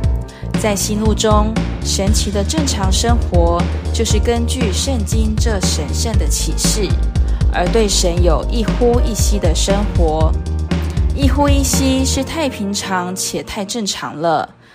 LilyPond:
<<
  \new Staff \with { instrumentName = "Analog synth bass" } { \clef bass \time 4/4 \key aes \lydian \tempo 4 = 118 bes,,8 r16 bes,,16 bes,,8 bes,,8 bes,,8 bes,,8 bes,,8 d,8 | ees,8 ees,8 ees,8 ees,8 ees,8 ees,8 ees,8 ees,8 | ees,8 ees,8 ees,8 ees,8 ees,8 ees,8 ees,8 ees,8 | aes,,8 aes,,8 aes,,8 aes,,8 aes,,8 aes,,8 aes,,8 aes,,8 |
aes,,8 aes,,8 aes,,8 aes,,8 aes,,8 aes,,8 aes,,8 aes,,8 | ees,8 ees,8 ees,8 ees,8 ees,8 ees,8 ees,8 ees,8 | }
  \new DrumStaff \with { instrumentName = "Drums" } \drummode { \time 4/4 <hh bd>8 hh8 <hh sn>8 hh8 <hh bd>8 <hh bd>8 <hh sn>8 hho8 | <cymc hh bd>16 hh16 hh16 hh16 <hh sn>16 hh16 <hh bd>16 hh16 <hh bd>16 hh16 <hh bd>16 hh16 <hh sn>16 hh16 hho16 hh16 | <hh bd>16 hh16 hh16 hh16 <hh sn>16 hh16 hh16 hh16 <hh bd>16 hh16 <hh bd>16 hh16 <hh sn>16 hh16 hho16 hh16 | <hh bd>16 hh16 hh16 hh16 <hh sn>16 hh16 <hh bd>16 hh16 <hh bd>16 hh16 <hh bd>16 hh16 <hh sn>16 hh16 hho16 hh16 |
<hh bd>16 hh16 hh16 hh16 <hh sn>16 hh16 <hh bd>16 hh16 <hh bd>16 hh16 <hh bd>16 hh16 <hh sn>16 hh16 <hho bd>16 hh16 | <hh bd>16 hh16 hh16 hh16 <hh sn>16 hh16 <hh bd>16 hh16 <hh bd>16 hh16 <hh bd>16 hh16 <hh sn>16 hh16 hho16 hh16 | }
>>